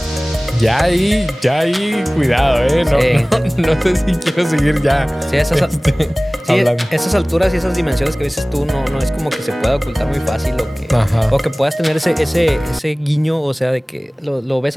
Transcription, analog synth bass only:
Already playing: D#2
0.34 C#2
0.80 D#2
2.06 D#2
2.38 B1
2.87 A#1
3.32 B1
3.64 G#1
4.59 G#1
4.90 D#2
5.39 C#2
5.85 D#2
7.11 D#2
7.43 B1
7.92 A#1
8.37 B1
8.69 G#1
9.64 G#1
9.96 D#2
10.45 C#2
10.90 D#2
12.16 D#2
12.48 B1

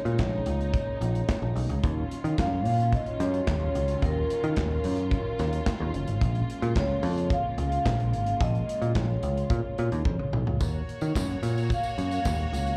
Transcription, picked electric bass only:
0.05 A#2
0.19 A#1
0.46 C#2
1.01 A#1
1.42 A#1
1.55 B1
1.69 C#2
1.83 D#2
2.24 D#3
2.38 F#2
2.65 A#2
3.20 F#2
3.48 D#2
3.75 C#2
4.02 D#2
4.44 D#3
4.57 D#2
4.85 F#2
5.39 D#2
5.80 D#2
5.94 F#1
6.08 G#1
6.21 A#1
6.62 A#2
6.76 C#2
7.03 F2
7.58 C#2
7.86 A#1
8.13 G#1
8.41 A#1
8.82 A#2
8.95 A#1
9.23 C#2
9.50 A#2
9.79 A#2
9.92 D#2
10.05 F2
10.33 B1
10.47 C#2
10.61 D#2
11.02 D#3
11.15 F#2
11.43 A#2
11.98 F#2
12.25 D#2
12.52 C#2

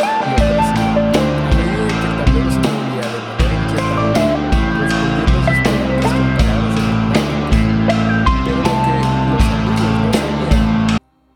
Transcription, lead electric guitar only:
0.03 A5
0.23 G5
0.41 D5
0.58 A5
0.77 G5
0.96 D5
1.17 C5
3.78 C5
3.97 D5
4.16 E5
4.35 G5
5.47 E5
5.66 D5
5.82 C5
6.05 C5
7.89 E5
8.09 G5
8.26 C6
8.65 A5

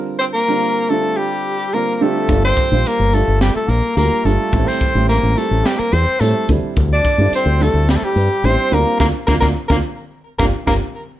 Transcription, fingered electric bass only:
2.29 G1
2.72 A#1
2.85 muted fingered electric bass stroke
2.99 G1
3.28 G1
3.68 A#1
3.97 D2
4.11 muted fingered electric bass stroke
4.25 G1
4.53 A1
4.81 muted fingered electric bass stroke
4.95 A1
5.23 A1
5.51 A1
5.79 muted fingered electric bass stroke
5.93 E2
6.07 muted fingered electric bass stroke
6.21 A2
6.49 D2
6.63 muted fingered electric bass stroke
6.77 D2
7.18 G2
7.32 muted fingered electric bass stroke
7.46 D2
7.74 D2
8.02 muted fingered electric bass stroke
8.16 G2
8.44 A1
8.72 D2
9.00 D2
9.28 D2
9.42 D2
9.70 D2
10.39 G1
10.67 G1

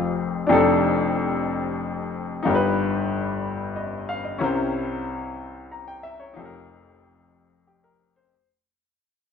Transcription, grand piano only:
Already playing: F1 F2 D#4 F4 G4 A#4 C5
0.47 F1 F2 D4 D#4
0.51 G4 A4
2.43 G1 G2 D#4 F4 G4
2.48 A#4
2.55 B4
3.76 D#5
4.09 F5
4.25 D#5
4.38 C2 C3 C#4 E4 A#4
4.44 C5
5.72 A#5
5.88 G5
6.03 E5
6.20 C#5
6.33 F1 F2 D#4 F4
6.38 G4 A4
6.45 A#4
7.67 G4
7.84 A#4
8.16 C5

